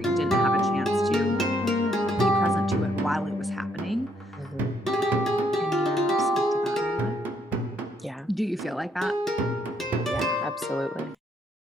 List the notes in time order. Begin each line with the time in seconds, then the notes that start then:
Already playing: G2
0.04 F3 F4, frame drum
0.31 G3 G4, darbuka dum, frame drum
0.58 darbuka tek, frame drum
0.84 G#3 G#4
1.10 A#3 A#4
1.35 C4, darbuka tek
1.40 C5, frame drum
1.63 A#3
1.67 A#4
1.90 G#3 G#4
2.09 G#4
2.18 G3 G4, darbuka dum, frame drum
2.45 darbuka tek, frame drum
2.72 frame drum, darbuka dum
2.98 darbuka tek, frame drum
3.53 darbuka ka
3.79 darbuka tek, frame drum
4.07 darbuka tek
4.20 darbuka ka
4.33 darbuka tek
4.45 darbuka ka
4.59 darbuka dum, frame drum
4.73 darbuka ka
4.86 G4, darbuka tek, frame drum
4.93 G#4
5.02 G4
5.12 frame drum, darbuka dum
5.26 G#4
5.39 darbuka tek, frame drum
5.53 G4
5.72 F4
5.86 D#4
5.97 F4
6.09 G4
6.19 darbuka tek, frame drum
6.36 G#4
6.46 darbuka ka
6.66 G#4
6.76 A#4
6.98 darbuka dum, frame drum
7.25 darbuka tek, frame drum
7.52 darbuka dum, frame drum
7.79 darbuka tek, frame drum
8.59 darbuka tek, frame drum
8.86 darbuka ka
9.01 G#4
9.27 A#4
9.38 frame drum, darbuka dum
9.53 darbuka ka
9.66 darbuka tek, frame drum
9.80 C5
9.92 darbuka dum, frame drum
10.06 D5
10.19 C5, darbuka tek, frame drum
10.62 A#4
10.99 darbuka tek, frame drum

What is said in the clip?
You didn't have a chance to be present to it while it was happening. Mm-hmm. can you speak to that a little bit? Yeah. Do you feel like that? Yeah, absolutely.